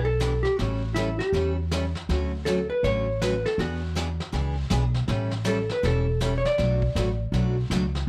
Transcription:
Already playing: B1
0.05 A4
0.20 E3 B3 D4 G4, snare, hi-hat pedal
0.43 G4, snare
0.57 A1 E3 G3 C#4 E4 F#4, brush sweep, snare
0.61 A4
0.94 E3 G3 C#4 E4 A4, snare, hi-hat pedal
1.19 G4, snare
1.33 E2 E3 G3 C#4 E4 A4, brush sweep, snare
1.54 F#4
1.71 E3 G3 C#4 E4 A4, snare, hi-hat pedal
1.95 snare
2.09 D2 D3 F#3 A3 C#4 F#4, brush sweep, snare
2.45 D3 F#3 A3 C#4 F#4 A4, snare, hi-hat pedal
2.70 B4
2.83 A1 D3 F#3 A3 C#4 F#4 C#5, brush sweep, snare
3.22 D3 F#3 A3 C#4 F#4 B4, snare, hi-hat pedal
3.46 A4, snare
3.58 E2 E3 B3 D4 F#4 G#4, brush sweep, snare
3.95 E3 B3 D4 G#4, snare, hi-hat pedal
4.20 snare
4.32 C#2 E3 B3 D4 G#4, brush sweep, snare
4.70 B1 E3 B3 D4 G#4, snare, hi-hat pedal
4.94 snare
5.08 A1 E3 G3 C#4 E4 A4, brush sweep, snare
5.31 snare
5.45 E3 G3 C#4 E4 A4, snare, hi-hat pedal
5.69 B4, snare
5.83 E1 E3 G3 C#4 E4 A4, brush sweep, snare
6.20 E3 G3 C#4 E4 A4, snare, hi-hat pedal
6.38 C#5
6.45 D5, snare
6.58 B1 B2 F#3 A3 D4 F#4, brush sweep, snare
6.82 kick
6.95 A1 B2 F#3 A3 D4 F#4, snare, hi-hat pedal
7.32 B1 B2 F#3 A3 D4 F#4, brush sweep, snare
7.70 C#2 B2 F#3 A3 D4 F#4, snare, hi-hat pedal
7.95 snare

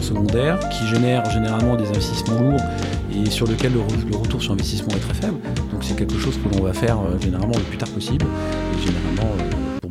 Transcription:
Already playing: C#3 E3 B3 D#4 E4 F#4 A#4
0.00 F#1
0.16 D#4
0.26 G3 A#3 C4 F4 C#5 A5, kick, closed hi-hat
0.30 G1 D5
0.61 D4 F5, closed hi-hat
0.82 closed hi-hat
0.95 snare, closed hi-hat
1.16 D#4
1.25 A#3 D4, closed hi-hat
1.29 F4 G4, muted clean electric guitar stroke, kick
1.37 A4
1.48 D4, closed hi-hat
1.60 C4 D5, kick, closed hi-hat
1.83 C5
1.93 A1 A#3 D4 F4 A4 A#4, muted clean electric guitar stroke, kick, closed hi-hat
2.04 A#4
2.14 G2 A#3, closed hi-hat
2.26 A#3 D5, closed hi-hat
2.50 E2 F5
2.58 muted clean electric guitar stroke, closed hi-hat
2.63 F#1
2.78 C4, closed hi-hat
2.82 snare
2.93 G1 G3 A#3 F4 G4 A4, kick, closed hi-hat
3.26 C4, closed hi-hat
3.46 snare, closed hi-hat
3.59 snare, closed hi-hat
3.80 D4
3.89 A3 A#3, muted clean electric guitar stroke, closed hi-hat
3.94 A#1 F4, kick
4.13 D#4, closed hi-hat
4.24 A1 D4, kick, closed hi-hat
4.59 G1, muted clean electric guitar stroke, kick, closed hi-hat
4.79 D4
4.90 A#1 C4, snare, closed hi-hat
5.10 kick
5.22 muted clean electric guitar stroke, closed hi-hat
5.45 B1 D4
5.57 C2 C3 A#3 E4 G#4, kick, closed hi-hat
5.89 G#3 A#3 C4 E4, closed hi-hat
6.09 snare, closed hi-hat
6.22 snare, closed hi-hat
6.44 D#4
6.53 muted clean electric guitar stroke, closed hi-hat
6.58 D2, kick
6.75 E4, closed hi-hat
6.88 C2 D#4, kick, closed hi-hat
7.22 A#1, muted clean electric guitar stroke, kick, closed hi-hat
7.43 D#4
7.53 D2 C4, snare, closed hi-hat
7.86 muted clean electric guitar stroke, closed hi-hat
8.07 E1 A#3
8.20 F1 G#3 A#3 C4 D#4, kick, ride
8.24 G4
8.52 C4, ride
8.73 snare, ride
8.86 snare, ride
9.07 D#4
9.17 muted clean electric guitar stroke, ride
9.22 kick
9.39 F4, ride
9.52 C4 D#4, muted upright bass stroke, kick, ride
9.75 C2 C#4

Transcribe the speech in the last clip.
secondaire, qui génère généralement des investissements lourds, et sur lequel le, le retour sur investissement est très faible. Donc c'est quelque chose que l'on va faire généralement le plus tard possible et généralement, euh, pour